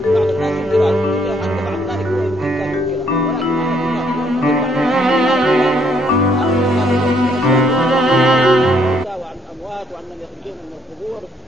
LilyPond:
<<
  \new Staff \with { instrumentName = "Ambient pad" } { \time 9/8 \key g \major \tempo 4. = 60 r1 r8 | r2 <fis' b'>2~ <fis' b'>8~ | <fis' b'>2 r2 r8 | }
  \new Staff \with { instrumentName = "Marimba" } { \time 9/8 \key g \major a'4 a'8 d'4 e'8 fis'4 g'8 | d'8 e'4 b8 d'4 e'8 fis'4 | d'8 e'4 b8 d'4 e'8 fis'4 | }
  \new Staff \with { instrumentName = "Viola" } { \time 9/8 \key g \major g1 r8 | b2 c'2~ c'8 | b2 c'2~ c'8 | }
  \new Staff \with { instrumentName = "Cello" } { \clef bass \time 9/8 \key g \major g,16 r16 d8 g,8 r8 fis,8. g,8 r16 d8 r8 | e8 e4. d16 r16 d16 fis8 r16 d4 | g,8 g,4. c8 e16 r16 c8 r16 fis,8. | }
>>